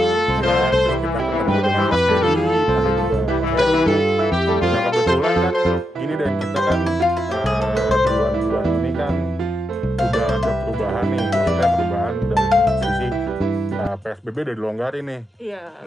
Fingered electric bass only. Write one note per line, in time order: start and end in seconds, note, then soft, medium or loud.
0.00 0.23 F2 medium
0.28 0.70 C2 medium
0.72 1.42 C2 medium
1.48 1.90 G2 medium
1.92 2.62 F2 medium
2.68 3.09 C2 medium
3.12 3.81 C2 loud
3.86 4.28 G2 loud
4.32 4.59 F2 loud
4.62 4.73 F2 loud
5.06 5.17 F2 loud
5.36 5.47 F2 medium
5.65 5.77 F2 loud
6.25 6.67 G2 medium
6.70 7.39 F2 medium
7.44 7.86 C2 medium
7.89 8.59 C2 loud
8.64 9.06 E2 loud
9.09 9.78 F2 loud
9.83 10.25 C2 medium
10.28 10.97 C2 medium
11.02 11.44 G2 medium
11.46 12.16 F2 medium
12.22 12.63 C2 medium
12.67 13.35 C2 medium
13.40 13.82 G2 medium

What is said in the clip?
ya kan? Terus kita ketemu dengan Mas Dedi, ada juga Pak Heru. Nah kebetulan kan gini dan kita kan eh, bulan-bulan ini kan udah ada perubahan nih, maksudnya Iya. perubahan dalam sisi eh, PSBB udah dilonggarin nih, Iya.